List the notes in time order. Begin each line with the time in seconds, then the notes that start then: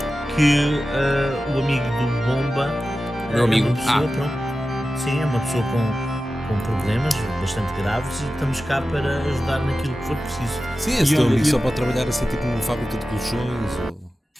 0.09 D1 D2 F5
0.24 A#3 D5
0.40 D3 F5
0.55 C3 D5
0.69 A#3 A#5
0.84 D4 D5
0.99 A#3 F5
1.15 D4 D5
1.29 A#1 A#2 F5
1.46 D4 D5
1.60 A#3 F5
1.75 A3 D5
1.90 A#3 A#5
2.06 D4 D5
2.20 A#3 F5
2.35 D4 D5
2.50 A#1 A#2 G5
2.65 D4 D5
2.82 G3 G5
2.97 F3 D5
3.12 G3 G5
3.28 D4 D5
3.44 G3 G5
3.59 D4 D5
3.74 C2 C3 G5
3.90 E5
4.05 G3 G5
4.21 F3 E5
4.37 G3 G5
4.52 E5
4.68 G3 G5
4.83 E5
4.99 C4 G5
5.14 E5
5.30 G3 G5
5.44 F3 E5
5.59 G3 G5
5.76 E5
5.91 G3 G5
6.07 E5
6.22 F1 F2
6.36 C3
6.51 A3
6.67 C4
6.82 C5
6.97 F5
7.12 A4
7.27 C5
7.41 A4
7.56 C5
7.72 A4
7.87 C5
8.03 C4
8.18 A3
8.33 C3
8.48 A3
8.62 E1 E2
8.79 E3
8.93 G3
9.08 C4
9.23 C5
9.39 G5
9.54 G4
9.69 C5
9.84 F1 F2
9.99 C3
10.15 A3
10.30 C4
10.45 A4
10.60 F5
10.75 A4
10.91 C5
11.06 D1 D2
11.21 A2
11.36 A3
11.51 D4
11.65 A4
11.80 F5
11.95 A4
12.10 D5
12.25 A4
12.40 D5
12.55 A4
12.70 D4
12.84 A3
12.99 A2
13.15 A3
13.30 A2
13.45 C#1 C#2
13.61 C#3
13.74 A3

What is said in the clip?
que ah, o amigo do Bomba ah, Meu é amigo? uma pessoa, Ah. pronto, sim, é uma pessoa com, com problemas bastante graves e estamos cá para ajudar naquilo que for preciso. Sim, esse E teu olha, amigo só pode trabalhar assim, tipo numa fábrica de colchões ou.